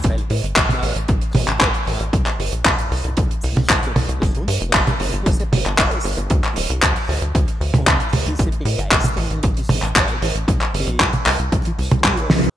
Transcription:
<<
  \new Staff \with { instrumentName = "Analog synth bass" } { \clef bass \time 4/4 \key c \mixolydian \tempo 4 = 115 a,,16 r16 a,16 g,,16 a,,16 r16 a,,16 a,,16 a,,16 r16 a,,16 a,,16 a,,16 r16 a,,16 a,,16 | c,16 r16 g,,16 bes,,16 c,16 r16 c,16 c,16 c,16 r16 c,16 c,16 c,16 r16 c,16 c,16 | g,,16 r16 g,16 f,,16 g,,16 r16 g,,16 g,,16 g,,16 r16 g,,16 g,,16 g,,16 r16 g,,16 g,,16 | d,16 r16 d,,16 c,16 d,16 r16 d,16 d,16 d,16 r16 d,16 d,16 d,16 r16 d,16 d,16 |
a,,16 r16 a,16 g,,16 a,,16 r16 a,,16 a,,16 a,,16 r16 a,,16 a,,16 a,,16 r16 a,,16 a,,16 | c,16 r16 g,,16 bes,,16 c,16 r16 c,16 c,16 c,16 r16 c,16 c,16 c,16 r16 c,16 c,16 | }
  \new DrumStaff \with { instrumentName = "Drums" } \drummode { \time 4/4 <hh bd>16 hh16 hho16 hh16 <hc hh bd>16 <hh tommh>16 hho16 hh16 <hh bd>16 hh16 <hho tommh>16 <hc hh>16 <hc hh bd>16 hh16 hho16 hh16 | <hh bd>16 <hc hh>16 hho16 hh16 <hc hh bd>16 hh16 hho16 hh16 <hh bd>16 hh16 hho16 <hh tommh>16 <hc hh bd>16 hh16 <hho tommh>16 hh16 | <hh bd>16 hh16 hho16 hh16 <hc hh bd>16 <hh tommh>16 hho16 hh16 <hh bd>16 hh16 <hho tommh>16 <hc hh>16 <hc hh bd>16 hh16 hho16 hh16 | <hh bd>16 <hc hh>16 hho16 hh16 <hc hh bd>16 hh16 hho16 hh16 <hh bd>16 hh16 hho16 <hh tommh>16 <hc hh bd>16 hh16 <hho tommh>16 hh16 |
<hh bd>16 hh16 hho16 hh16 <hc hh bd>16 <hh tommh>16 hho16 hh16 <hh bd>16 hh16 <hho tommh>16 <hc hh>16 <hc hh bd>16 hh16 hho16 hh16 | <hh bd>16 <hc hh>16 hho16 hh16 <hc hh bd>16 <hh tommh>16 <hc hho>16 hh16 <hh bd>16 hh16 hho16 <hh tommh>16 <hc hh bd>16 hh16 <hho sn tommh>16 hh16 | }
>>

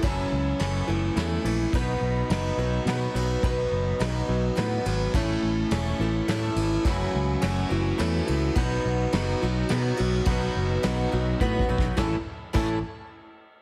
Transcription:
<<
  \new Staff \with { instrumentName = "Twelve-string acoustic guitar" } { \time 3/4 \key b \mixolydian \tempo 4 = 105 <fis, cis e a cis' a'>4 <e a cis' a'>8 <e a cis' a'>8 <e a cis' a'>8 <e a cis' a'>8 | <b, fis b dis' b'>4 <fis b dis' b'>8 <b dis' b'>8 <fis b dis' b'>8 <b dis' b'>8 | <b, fis b dis' b'>4 <fis b dis' b'>4 <fis b dis' b'>8 <b dis' b'>8 | <a, e a cis' e' a'>4 <a cis' e' a'>8 <a cis' e' a'>8 <a cis' e' a'>4 |
<fis, cis e a cis' fis'>4 <e a cis' fis'>8 <e a cis' fis'>8 <e a cis' fis'>4 | <b, fis b dis' fis'>4 <fis b dis' fis'>8 <b dis' fis'>8 <fis b dis' fis'>8 <b dis' fis'>8 | <b, fis b dis' fis'>4 <fis b dis' fis'>8 <b dis' fis'>8 <fis b dis' fis'>8 <b dis' fis'>8 | <a, e a cis' e' a'>8 r8 <a, e a cis' e' a'>8 r4. | }
  \new Staff \with { instrumentName = "Clean electric guitar" } { \clef bass \time 3/4 \key b \mixolydian fis,4 cis'8 e8 a8 e8 | b,4 dis'8 fis8 b8 fis8 | b,4 dis'8 fis8 b8 fis8 | a,4 cis'8 e8 a8 e8 |
fis,4 cis'8 e8 a8 e8 | b,4 dis'8 fis8 b8 fis8 | b,4 dis'8 fis8 b8 fis8 | <a, e a cis' a'>8 r8 <a, e a cis' a'>8 r4. | }
  \new Staff \with { instrumentName = "Fingered electric bass" } { \clef bass \time 3/4 \key b \mixolydian fis,,8 cis,8 fis,,8 fis,,8 e,8 bes,,8 | b,,8 b,,8 fis,,8 b,,8 b,8 b,,8 | b,,8 fis,,8 b,,8 b,,8 a,8 gis,,8 | a,,8 a,,8 e,,8 a,,8 a,8 gis,,8 |
fis,,8 cis,8 fis,,8 fis,,8 e,8 cis,8 | b,,8 b,,8 fis,,8 b,,8 b,8 b,,8 | b,,8 fis,,8 b,,8 b,,8 a,8 b,,8 | a,,8 r8 a,,8 r4. | }
  \new DrumStaff \with { instrumentName = "Drums" } \drummode { \time 3/4 <bd cymr>4 <cymr sn>4 <cymr sn>8 cymr8 | <bd cymr>4 <cymr sn>4 <cymr sn>8 cymr8 | <bd cymr>4 <cymr sn>4 <cymr sn>8 cymr8 | <bd cymr>4 <cymr sn>4 <cymr sn>8 cymr8 |
<bd cymr>4 <cymr sn>4 <cymr sn>8 cymr8 | <bd cymr>4 <cymr sn>4 <cymr sn>8 cymr8 | <bd cymr>4 <cymr sn>4 \tuplet 3/2 { bd8 bd8 bd8 } | <bd sn>4 <cymc bd>4 r4 | }
>>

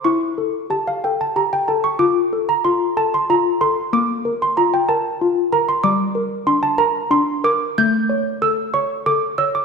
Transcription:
\new Staff \with { instrumentName = "Handbells" } { \time 6/8 \key a \phrygian \tempo 4. = 62 << { cis'''4 a''16 f''16 g''16 a''16 bes''16 g''16 a''16 cis'''16 | d'''8. bes''16 c'''8 a''16 c'''16 bes''8 c'''8 | d'''8. c'''16 bes''16 g''16 a''4 bes''16 c'''16 | d'''4 c'''16 a''16 bes''8 c'''8 d'''8 |
g'''4 e'''8 cis'''8 d'''8 e'''16 d'''16 | } \\ { e'8 a'8 g'8 a'8 g'8 a'8 | f'8 a'8 f'8 a'8 f'8 a'8 | bes8 bes'8 f'8 bes'8 f'8 bes'8 | g8 bes'8 d'8 bes'8 d'8 bes'8 |
a8 cis''8 a'8 cis''8 a'8 cis''8 | } >> }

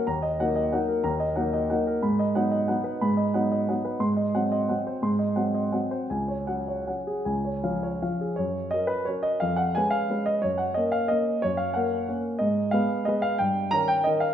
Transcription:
<<
  \new Staff \with { instrumentName = "Grand piano" } { \time 3/4 \key fis \major \tempo 4 = 178 ais''8 dis''8 fis''8 dis''8 fis''8 ais'8 | ais''8 dis''8 fis''8 dis''8 fis''8 ais'8 | b''8 dis''8 fis''8 dis''8 fis''8 b'8 | b''8 dis''8 fis''8 dis''8 fis''8 b'8 |
bis''8 dis''8 fis''8 dis''8 fis''8 bis'8 | bis''8 dis''8 fis''8 dis''8 fis''8 bis'8 | gis''8 cis''8 fis''8 cis''8 fis''8 gis'8 | gis''8 cis''8 eis''8 cis''8 eis''8 gis'8 |
cis''4 dis''8 b'8 cis''8 dis''8 | eis''8 fis''8 gis''8 eis''4 dis''8 | cis''8 fis''8 dis''8 eis''8 dis''4 | cis''8 eis''8 fis''4. r8 |
dis''4 eis''4 dis''8 eis''8 | g''4 ais''8 g''8 dis''8 eis''8 | }
  \new Staff \with { instrumentName = "Grand piano" } { \time 3/4 \key fis \major dis,4 <fis ais dis'>4 <fis ais dis'>4 | dis,4 <fis ais dis'>4 <fis ais dis'>4 | gis,4 <fis b dis'>4 <fis b dis'>4 | gis,4 <fis b dis'>4 <fis b dis'>4 |
gis,4 <fis bis>4 <fis bis>4 | gis,4 <fis bis>4 <fis bis>4 | cis,4 <fis cis'>4 <fis cis'>4 | cis,4 <eis cis'>4 <eis cis'>4 |
fis,4 <fis cis' ais'>4 <fis cis' ais'>4 | eis,4 <gis cis' b'>4 <gis cis' b'>4 | fis,4 <ais cis' ais'>4 <ais cis' ais'>4 | fis,4 <ais cis' ais'>4 <ais cis' ais'>4 |
gis,4 <gis b b'>4 <gis b b'>4 | g,4 <dis cis' ais'>4 <dis cis' ais'>4 | }
>>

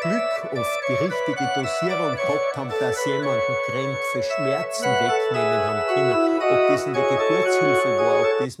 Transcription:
\new Staff \with { instrumentName = "Pipe organ" } { \time 4/4 \key e \mixolydian \tempo 4 = 56 << { e''8 d''16 cis''16 b'16 fis''16 e''16 d''16 cis''8 a'16 b'16 cis''4 | e''8 fis''8 e''4 dis''8 cis''4. | } \\ { r1 | r8 b'16 a'16 gis'8 fis'16 e'16 fis'8 gis'16 a'16 fis'8 gis'16 a'16 | } >> }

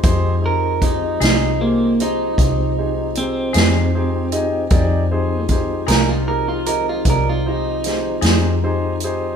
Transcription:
<<
  \new Staff \with { instrumentName = "Grand piano" } { \time 12/8 \key f \dorian \tempo 4. = 51 <ees' g' aes' c''>8 <ees' g' aes' c''>8 <ees' g' aes' c''>8 <ees' g' aes' c''>8 <ees' g' aes' c''>8 <ees' g' aes' c''>8 <ees' g' aes' c''>8 <ees' g' aes' c''>8 <ees' g' aes' c''>8 <ees' g' aes' c''>8 <ees' g' aes' c''>8 <ees' g' aes' ees''>8 | <ees' g' aes' d''>8 <ees' g' aes' c''>8 <ees' g' aes' c''>8 <ees' g' aes' bes'>8 <ees' g' aes' bes'>8 <ees' g' aes' ees''>8 <ees' g' aes' d''>8 <ees' g' aes' c''>8 <ees' g' aes' c''>8 <ees' g' aes' c''>8 <ees' g' aes' c''>8 <ees' g' aes' c''>8 | }
  \new Staff \with { instrumentName = "Clean electric guitar" } { \time 12/8 \key f \dorian r8 bes'8 ees'8 ees'8 bes8 ees'4. c'2~ | c'4 r8 bes'16 f'16 bes'16 f'16 bes'16 f'16 bes'16 f'16 ees'2 r8 | }
  \new Staff \with { instrumentName = "Clean electric guitar" } { \time 12/8 \key f \dorian r4. <f c' ees' aes'>8 r2 r8 <f c' ees' aes'>8 r4 | r4. <f c' ees' aes'>8 r2 r8 <f c' ees' aes'>8 r4 | }
  \new Staff \with { instrumentName = "Tonewheel organ" } { \clef bass \time 12/8 \key f \dorian <f aes c' ees'>1. | <ees f aes c'>1. | }
  \new Staff \with { instrumentName = "Fingered electric bass" } { \clef bass \time 12/8 \key f \dorian f,4. c,4. c,4. f,4. | f,4. c,4. c,4. f,4. | }
  \new DrumStaff \with { instrumentName = "Drums" } \drummode { \time 12/8 <hh bd>4 <hh bd>8 <hh sn>4 hh8 <hh bd>4 hh8 <hh sn>4 hh8 | <hh bd>4 <hh bd>8 <hh sn>4 hh8 <hh bd>4 <hh sn>8 <hh sn>4 hh8 | }
>>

